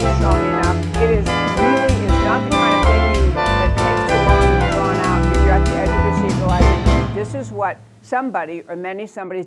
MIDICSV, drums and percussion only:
0, 0, Header, 1, 2, 480
1, 0, Start_track
1, 0, Key_signature, 0, "major"
1, 0, Tempo, 314301
1, 481, Time_signature, 4, 2, 24, 8
1, 14014, End_track
2, 0, Start_track
2, 0, Title_t, "Drums"
2, 1, Note_on_c, 9, 36, 25
2, 1, Note_on_c, 9, 44, 67
2, 1, Note_on_c, 9, 51, 88
2, 154, Note_off_c, 9, 36, 0
2, 154, Note_off_c, 9, 44, 0
2, 154, Note_off_c, 9, 51, 0
2, 300, Note_on_c, 9, 38, 52
2, 453, Note_off_c, 9, 38, 0
2, 477, Note_on_c, 9, 51, 71
2, 478, Note_on_c, 9, 36, 23
2, 630, Note_off_c, 9, 51, 0
2, 631, Note_off_c, 9, 36, 0
2, 961, Note_on_c, 9, 36, 29
2, 966, Note_on_c, 9, 44, 63
2, 966, Note_on_c, 9, 51, 81
2, 1113, Note_off_c, 9, 36, 0
2, 1118, Note_off_c, 9, 44, 0
2, 1118, Note_off_c, 9, 51, 0
2, 1263, Note_on_c, 9, 51, 48
2, 1415, Note_off_c, 9, 51, 0
2, 1436, Note_on_c, 9, 51, 78
2, 1440, Note_on_c, 9, 36, 26
2, 1589, Note_off_c, 9, 51, 0
2, 1592, Note_off_c, 9, 36, 0
2, 1745, Note_on_c, 9, 36, 69
2, 1897, Note_off_c, 9, 36, 0
2, 1920, Note_on_c, 9, 36, 27
2, 1925, Note_on_c, 9, 44, 74
2, 1925, Note_on_c, 9, 51, 84
2, 2073, Note_off_c, 9, 36, 0
2, 2078, Note_off_c, 9, 44, 0
2, 2078, Note_off_c, 9, 51, 0
2, 2233, Note_on_c, 9, 38, 45
2, 2386, Note_off_c, 9, 38, 0
2, 2398, Note_on_c, 9, 51, 76
2, 2400, Note_on_c, 9, 36, 28
2, 2550, Note_off_c, 9, 51, 0
2, 2553, Note_off_c, 9, 36, 0
2, 2700, Note_on_c, 9, 51, 57
2, 2853, Note_off_c, 9, 51, 0
2, 2880, Note_on_c, 9, 36, 23
2, 2881, Note_on_c, 9, 44, 63
2, 2881, Note_on_c, 9, 51, 81
2, 3033, Note_off_c, 9, 36, 0
2, 3033, Note_off_c, 9, 44, 0
2, 3033, Note_off_c, 9, 51, 0
2, 3183, Note_on_c, 9, 49, 88
2, 3186, Note_on_c, 9, 36, 105
2, 3336, Note_off_c, 9, 49, 0
2, 3339, Note_off_c, 9, 36, 0
2, 3840, Note_on_c, 9, 44, 69
2, 3840, Note_on_c, 9, 51, 98
2, 3842, Note_on_c, 9, 36, 26
2, 3993, Note_off_c, 9, 44, 0
2, 3993, Note_off_c, 9, 51, 0
2, 3994, Note_off_c, 9, 36, 0
2, 4144, Note_on_c, 9, 51, 54
2, 4296, Note_off_c, 9, 51, 0
2, 4320, Note_on_c, 9, 51, 75
2, 4323, Note_on_c, 9, 36, 27
2, 4473, Note_off_c, 9, 51, 0
2, 4476, Note_off_c, 9, 36, 0
2, 4799, Note_on_c, 9, 44, 70
2, 4799, Note_on_c, 9, 51, 82
2, 4802, Note_on_c, 9, 36, 28
2, 4952, Note_off_c, 9, 44, 0
2, 4952, Note_off_c, 9, 51, 0
2, 4954, Note_off_c, 9, 36, 0
2, 5283, Note_on_c, 9, 51, 77
2, 5284, Note_on_c, 9, 36, 28
2, 5436, Note_off_c, 9, 51, 0
2, 5437, Note_off_c, 9, 36, 0
2, 5588, Note_on_c, 9, 36, 87
2, 5741, Note_off_c, 9, 36, 0
2, 5763, Note_on_c, 9, 36, 31
2, 5770, Note_on_c, 9, 44, 68
2, 5770, Note_on_c, 9, 51, 87
2, 5916, Note_off_c, 9, 36, 0
2, 5922, Note_off_c, 9, 44, 0
2, 5922, Note_off_c, 9, 51, 0
2, 6063, Note_on_c, 9, 51, 54
2, 6216, Note_off_c, 9, 51, 0
2, 6240, Note_on_c, 9, 51, 84
2, 6241, Note_on_c, 9, 36, 26
2, 6393, Note_off_c, 9, 36, 0
2, 6393, Note_off_c, 9, 51, 0
2, 6545, Note_on_c, 9, 49, 89
2, 6547, Note_on_c, 9, 36, 108
2, 6698, Note_off_c, 9, 49, 0
2, 6700, Note_off_c, 9, 36, 0
2, 6731, Note_on_c, 9, 44, 67
2, 6884, Note_off_c, 9, 44, 0
2, 7034, Note_on_c, 9, 51, 53
2, 7186, Note_off_c, 9, 51, 0
2, 7203, Note_on_c, 9, 36, 30
2, 7206, Note_on_c, 9, 51, 73
2, 7356, Note_off_c, 9, 36, 0
2, 7359, Note_off_c, 9, 51, 0
2, 7376, Note_on_c, 9, 38, 35
2, 7529, Note_off_c, 9, 38, 0
2, 7533, Note_on_c, 9, 38, 54
2, 7682, Note_on_c, 9, 36, 24
2, 7685, Note_off_c, 9, 38, 0
2, 7692, Note_on_c, 9, 44, 64
2, 7692, Note_on_c, 9, 51, 81
2, 7835, Note_off_c, 9, 36, 0
2, 7845, Note_off_c, 9, 44, 0
2, 7845, Note_off_c, 9, 51, 0
2, 7988, Note_on_c, 9, 51, 56
2, 8141, Note_off_c, 9, 51, 0
2, 8157, Note_on_c, 9, 36, 26
2, 8158, Note_on_c, 9, 51, 81
2, 8310, Note_off_c, 9, 36, 0
2, 8310, Note_off_c, 9, 51, 0
2, 8637, Note_on_c, 9, 44, 66
2, 8637, Note_on_c, 9, 51, 81
2, 8640, Note_on_c, 9, 36, 27
2, 8790, Note_off_c, 9, 44, 0
2, 8790, Note_off_c, 9, 51, 0
2, 8792, Note_off_c, 9, 36, 0
2, 8944, Note_on_c, 9, 36, 67
2, 8948, Note_on_c, 9, 51, 51
2, 9097, Note_off_c, 9, 36, 0
2, 9100, Note_off_c, 9, 51, 0
2, 9424, Note_on_c, 9, 48, 84
2, 9577, Note_off_c, 9, 48, 0
2, 9602, Note_on_c, 9, 38, 65
2, 9604, Note_on_c, 9, 44, 64
2, 9755, Note_off_c, 9, 38, 0
2, 9756, Note_off_c, 9, 44, 0
2, 9907, Note_on_c, 9, 36, 81
2, 9911, Note_on_c, 9, 49, 86
2, 10060, Note_off_c, 9, 36, 0
2, 10063, Note_off_c, 9, 49, 0
2, 10080, Note_on_c, 9, 38, 92
2, 10081, Note_on_c, 9, 36, 105
2, 10233, Note_off_c, 9, 38, 0
2, 10234, Note_off_c, 9, 36, 0
2, 10474, Note_on_c, 9, 38, 94
2, 10474, Note_on_c, 9, 49, 90
2, 10475, Note_on_c, 9, 36, 103
2, 10627, Note_off_c, 9, 38, 0
2, 10627, Note_off_c, 9, 49, 0
2, 10628, Note_off_c, 9, 36, 0
2, 14014, End_track
0, 0, End_of_file